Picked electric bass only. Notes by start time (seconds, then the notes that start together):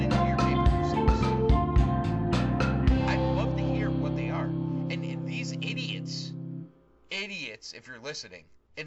0.12 C2
0.40 C2
0.66 D2
0.92 D2
1.21 C2
1.50 D2
1.76 C2
2.05 A1
2.32 B1
2.60 C2
2.87 C2